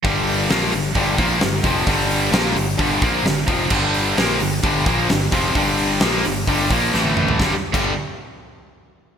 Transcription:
<<
  \new Staff \with { instrumentName = "Distorted electric guitar" } { \clef bass \time 4/4 \key g \minor \tempo 4 = 130 <g, d g>4 <bes, f bes>8 <g, d>8 <g, d g>8 <bes, f bes>8 <g, d>8 <f, c f>8 | <g, d g>4 <bes, f bes>8 <g, d>8 <g, d g>8 <bes, f bes>8 <g, d>8 <f, c f>8 | <g, d g>4 <bes, f bes>8 <g, d>8 <g, d g>8 <bes, f bes>8 <g, d>8 <f, c f>8 | <g, d g>4 <bes, f bes>8 <g, d>8 <g, d g>8 <bes, f bes>8 <a, e a>4 |
<g, d g>16 r8 <g, d g>8 r2 r8. | }
  \new Staff \with { instrumentName = "Distorted electric guitar" } { \clef bass \time 4/4 \key g \minor <g, d g>4 <bes, f bes>8 <g, d>8 <g, d g>8 <bes, f bes>8 <g, d>8 <f, c f>8 | <g, d g>4 <bes, f bes>8 <g, d>8 <g, d g>8 <bes, f bes>8 <g, d>8 <f, c f>8 | <g, d g>4 <bes, f bes>8 <g, d>8 <g, d g>8 <bes, f bes>8 <g, d>8 <f, c f>8 | <g, d g>4 <bes, f bes>8 <g, d>8 <g, d g>8 <bes, f bes>8 <a, e a>4 |
<g, d g>16 r8 <g, d g>8 r2 r8. | }
  \new Staff \with { instrumentName = "Distorted electric guitar" } { \clef bass \time 4/4 \key g \minor <g, d g>4 <bes, f bes>8 <g, d>8 <g, d g>8 <bes, f bes>8 <g, d>8 <f, c f>8 | <g, d g>4 <bes, f bes>8 <g, d>8 <g, d g>8 <bes, f bes>8 <g, d>8 <f, c f>8 | <g, d g>4 <bes, f bes>8 <g, d>8 <g, d g>8 <bes, f bes>8 <g, d>8 <f, c f>8 | <g, d g>4 <bes, f bes>8 <g, d>8 <g, d g>8 <bes, f bes>8 <a, e a>4 |
<g, d g>16 r8 <g, d g>8 r2 r8. | }
  \new Staff \with { instrumentName = "Fingered electric bass" } { \clef bass \time 4/4 \key g \minor g,,4 bes,,8 g,,8 g,,8 bes,,8 g,,8 f,,8 | g,,4 bes,,8 g,,8 g,,8 bes,,8 g,,8 f,,8 | g,,4 bes,,8 g,,8 g,,8 bes,,8 g,,8 f,,8 | g,,4 bes,,8 g,,8 g,,8 bes,,8 a,,4 |
g,,16 r8 g,,8 r2 r8. | }
  \new DrumStaff \with { instrumentName = "Drums" } \drummode { \time 4/4 <hho bd>8 hho8 <hho sn>8 hho8 <hho bd>8 <hho bd>8 <hho sn>8 <hho bd>8 | <hho bd>8 hho8 <hho sn>8 hho8 <hho bd>8 <hho bd>8 <hho sn>8 <hho bd>8 | <cymc bd>8 hho8 <hho sn>8 hho8 <hho bd>8 <hho bd>8 <hho sn>8 <hho bd>8 | <hho bd>8 hho8 <hho sn>8 hho8 <hho bd>8 <hho bd>8 sn16 tommh16 toml16 tomfh16 |
<bd sn>8. <cymc bd>16 r4 r4 r4 | }
>>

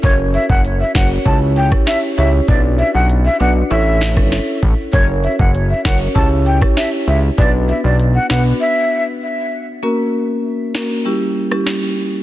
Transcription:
<<
  \new Staff \with { instrumentName = "Flute" } { \time 4/4 \key fis \phrygian \tempo 4 = 98 cis''16 r16 e''16 fis''16 r16 e''16 fis''16 r16 a''16 r16 g''16 r16 e''16 r16 e''16 r16 | d''16 r16 e''16 fis''16 r16 e''16 fis''16 r16 e''8. r4 r16 | cis''16 r16 e''16 fis''16 r16 e''16 fis''16 r16 a''16 r16 g''16 r16 e''16 r16 e''16 r16 | d''16 r16 e''16 d''16 r16 fis''16 fis''16 r16 e''8. r4 r16 |
r1 | }
  \new Staff \with { instrumentName = "Marimba" } { \time 4/4 \key fis \phrygian <cis' fis' ais' cis''>4 r8 <cis' fis' ais' cis''>16 r16 <cis' e' g' cis''>8. <cis' e' g' cis''>16 r8 <cis' e' g' cis''>16 r16 | <d' fis' b' d''>4 r8 <d' fis' b' d''>16 r16 <cis' e' a' cis''>8. <cis' e' a' cis''>16 r4 | <cis' fis' ais' cis''>4 r8 <cis' fis' ais' cis''>16 r16 <cis' e' g' cis''>8. <cis' e' g' cis''>16 r4 | <b d' fis' b'>4 r8 <b d' fis' b'>16 r2 r16 |
<ais cis' fis' ais'>4 r8 <ais cis' fis' ais'>16 r16 <g cis' e' g'>8. <g cis' e' g'>16 r4 | }
  \new Staff \with { instrumentName = "Analog synth bass" } { \clef bass \time 4/4 \key fis \phrygian fis,,8. fis,,8. fis,,8 cis,4 r8 cis,8 | b,,8. b,,8. b,,8 a,,8. g,,8 r16 a,,16 r16 | fis,,8. fis,,8. fis,,8 cis,4 r8 cis,8 | b,,8. b,,8. b,,8 r2 |
r1 | }
  \new DrumStaff \with { instrumentName = "Drums" } \drummode { \time 4/4 <hh bd>8 hh16 bd16 hh8 <hh bd sn>8 <hh bd>8 hh16 <bd ss>16 <hh sn>8 hh8 | <hh bd>8 hh8 hh8 hh8 hh8 <hh sn>16 <bd ss>16 <hh sn>8 <hh bd>8 | <hh bd>8 hh16 bd16 hh8 <hh bd sn>8 <hh bd>8 hh16 <bd ss>16 <hh sn>8 hh8 | <hh bd>8 hh8 hh8 <hh sn>8 r4 r4 |
r4 r8 sn8 r8. ss16 sn4 | }
>>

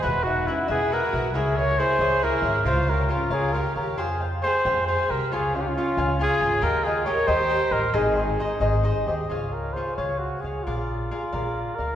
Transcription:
<<
  \new Staff \with { instrumentName = "Cavaquinho" } { \time 6/8 \key aes \major \tempo 4. = 90 <fis' b' e'' fis''>8 <b' e'' fis''>8 <fis' b' e'' fis''>8 <fis' b' e'' fis''>8 <fis' b' e'' fis''>8 <b' e'' fis''>8 | <fes' aes' des'' fes''>8 <aes' des'' fes''>8 <fes' aes' des'' fes''>8 <fes' aes' des'' fes''>8 <fes' aes' des'' fes''>8 <aes' des'' fes''>8 | <f' bes' des'' f''>8 <bes' des'' f''>8 <f' bes' des'' f''>8 <f' bes' des'' f''>8 <f' bes' des'' f''>8 <bes' des'' f''>8 | <aes' c'' f'' g''>8 <c'' f'' g''>8 <aes' c'' f'' g''>8 <aes' c'' f'' g''>8 <aes' c'' f'' g''>8 <c'' f'' g''>8 |
<f' des'' f'' aes''>8 <des'' f'' aes''>8 <f' des'' f'' aes''>8 <f' des'' f'' aes''>8 <f' des'' f'' aes''>8 <des'' f'' aes''>8 | <g' bes' ees'' g''>8 <bes' ees'' g''>8 <g' bes' ees'' g''>8 <g' bes' ees'' g''>8 <g' bes' ees'' g''>8 <bes' ees'' g''>8 | <ees' aes' c'' ees''>8 <aes' c'' ees''>8 <ees' aes' c'' ees''>8 <ees' aes' c'' ees''>8 <ees' aes' c'' ees''>8 <aes' c'' ees''>8 | \key des \major <f' aes' des'' f''>4 <f' aes' des'' f''>8 <f' aes' des'' f''>4 <aes' des'' f''>8 |
<aes' bes' d'' f''>4 <aes' bes' d'' f''>8 <aes' bes' d'' f''>4 <bes' d'' f''>8 | }
  \new Staff \with { instrumentName = "Trumpet" } { \time 6/8 \key aes \major b'8 fis'8 e'8 aes'8 bes'4 | aes'8 des''8 c''4 bes'4 | c''8 bes'8 f'8 aes'8 bes'8 bes'8 | aes'8 r8 c''4 c''8 bes'8 |
aes'8 f'32 g'32 f'16 f'4 aes'4 | bes'8 aes'8 des''8 c''4 bes'8 | aes'2 r8 g'8 | \key des \major aes'8 bes'8 c''8 des''8 ges'8 aes'8 |
f'2~ f'8 bes'8 | }
  \new Staff \with { instrumentName = "Violin section" } { \time 6/8 \key aes \major fis'8 ees'8 des'8 e'8 fis'4 | fes'8 bes'8 aes'4 fes'4 | f'8 g'8 des'8 f'8 g'8 g'8 | f'8 r8 aes'4 aes'8 g'8 |
f'8 des'32 ees'32 des'16 des'4 f'4 | g'8 f'8 bes'8 g'4 g'8 | ees'2 r4 | \key des \major r2. |
r2. | }
  \new Staff \with { instrumentName = "Upright bass" } { \clef bass \time 6/8 \key aes \major e,,4. e,,4 b,,8 | des,4. des,4 aes,,8 | des,4. des,4 ees,8 | f,4. f,4 c,8 |
des,4. des,4 aes,,8 | ees,4. ees,4 a,,8 | aes,,4. aes,,4 ees,8 | \key des \major des,4. des,4 des,8 |
bes,,4. bes,,4 d,8 | }
>>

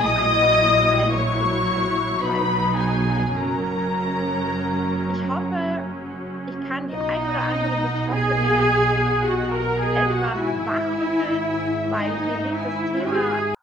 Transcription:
<<
  \new Staff \with { instrumentName = "Violin section" } { \time 3/4 \key b \major \tempo 4 = 54 dis'''4 cis'''4 b''8 gis''8 | ais''2 r4 | dis''16 fis''16 dis''16 fis''16 dis''16 fis''16 dis''16 fis''16 dis''16 fis''16 dis''16 fis''16 | gis''16 e''16 gis''16 e''16 gis''16 e''16 gis''16 e''16 gis''16 e''16 gis''16 e''16 | }
  \new Staff \with { instrumentName = "Violin section" } { \time 3/4 \key b \major dis''4 cis''4 b'8 gis'8 | ais'2 r4 | dis''4 gis''4 fis''16 ais''16 gis''16 fis''16 | e''4. dis''8 e''8 gis''8 | }
  \new Staff \with { instrumentName = "Viola section" } { \time 3/4 \key b \major <fis e'>4 <fis e'>4 <fis dis'>4 | <fis cis'>2. | dis'4 gis'4 fis'16 ais'16 gis'16 fis'16 | e'4. dis'8 e'8 gis'8 | }
  \new Staff \with { instrumentName = "Cello section" } { \clef bass \time 3/4 \key b \major ais,2 b,4 | fis,2. | b,2. | gis,2. | }
  \new Staff \with { instrumentName = "Double bass section" } { \clef bass \time 3/4 \key b \major ais,,2 b,,4 | fis,,2. | b,,2. | gis,,2. | }
>>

